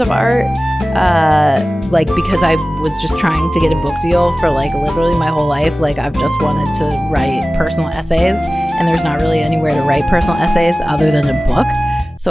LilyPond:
<<
  \new Staff \with { instrumentName = "Flute" } { \time 4/4 \key e \phrygian \tempo 4 = 118 e''8 g''8 a''8 e''2 r8 | d'''8 c'''8 b''8 a''8 d'''8 c'''8 bes''8 aes''8 | b''8 a''8 g''8 b''4. r4 | c'''8 b''8 a''8 g''8 g''8 e''4 r8 |
f''8 g''8 a''8 f''4. a''8 gis''8~ | gis''4. e''8 e''8 gis''4 r8 | }
  \new Staff \with { instrumentName = "Nylon-string guitar" } { \time 4/4 \key e \phrygian << { <g a e'>4 r8 <g a e'>4. <g a e'>4 | <c' f' a'>8 <c' f' a'>4. <c' f' a'>4 <c' ees' aes'>8 r8 | <b d' g'>4 r8 <b d' g'>4. <b d' g'>4 | <g c' e'>8 <g c' e'>4. <g c' e'>4. r8 |
<f c' e'>4. <f c'>4. <f c' e'>4 | <gis d' f'>8 <gis d' f'>4 <gis d' f'>8 <gis d' f'>4. r8 | } \\ { c2 g,2 | g2 d4 r4 | e2 b,2 | a,2 e2 |
d2 a,2 | e2 b,2 | } >> }
  \new Staff \with { instrumentName = "Upright bass" } { \clef bass \time 4/4 \key e \phrygian c,2 g,16 r16 g,4 c,8 | g,,2 d,16 r16 d,8 f,,8 f,,8 | e,,2 b,,16 r16 d,8 b,,8 a,,8 | a,,2 e,16 r16 e,4 a,,8 |
d,2 a,,16 r16 a,,4 b,,8 | e,2 b,,16 r16 b,,4 e,8 | }
  \new DrumStaff \with { instrumentName = "Drums" } \drummode { \time 4/4 <hh bd ss>8 hh8 hh8 <hh bd ss>8 <hh bd>8 hh8 <hh ss>8 <hh bd>8 | <hh bd>8 <hh ss>8 hh8 <hh bd>8 <hh bd ss>8 hh8 hh8 <hh bd>8 | <hh bd ss>8 hh8 hh8 <hh bd ss>8 <hh bd>8 hh8 <hh ss>8 <hh bd>8 | <hh bd>8 <hh ss>8 hh8 <hh bd>8 <hh bd ss>8 hh8 hh8 <hh bd>8 |
<hh bd ss>8 hh8 hh8 <hh bd ss>8 <hh bd>8 hh8 <hh ss>8 <hh bd>8 | <hh bd>8 <hh ss>8 hh8 <hh bd>8 <hh bd ss>8 hh8 hh8 <hh bd>8 | }
>>